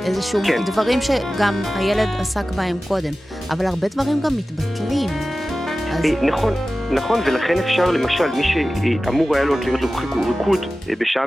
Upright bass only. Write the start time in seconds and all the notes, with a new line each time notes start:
Already playing: B1
0.14 D#2
0.44 F2
0.73 C#2
1.02 B1
1.33 G#1
1.63 A#1
1.94 G#1
2.23 C2
2.51 D#2
2.82 C#2
3.10 C2
3.40 D#2
3.70 F2
3.99 A2
4.29 A#2
4.59 G#2
4.89 F#2
5.18 F2
5.47 D#2
5.78 C2
6.08 A#1
6.36 G1
6.66 G#1
6.96 C2
7.25 F2
7.55 A2
7.85 A#2
8.15 F2
8.44 D#2
8.74 G2
9.03 D#2
9.33 C#2
9.63 C2
9.93 A#1
10.22 C#2
10.52 D#2
10.82 F2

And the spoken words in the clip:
איזשהו כן. דברים שגם הילד עסק בהם קודם. אבל הרבה דברים גם מתבטלים. אז... נכון, נכון, ולכן אפשר, למשל, מי שאמור היה להיות לו ריקוד אה, בשעה